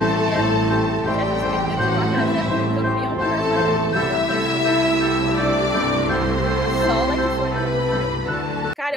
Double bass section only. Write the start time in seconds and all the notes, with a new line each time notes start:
Already playing: A1
0.35 A1
1.05 A1
1.77 A1
2.49 A1
3.20 A1
3.94 C2
8.28 D2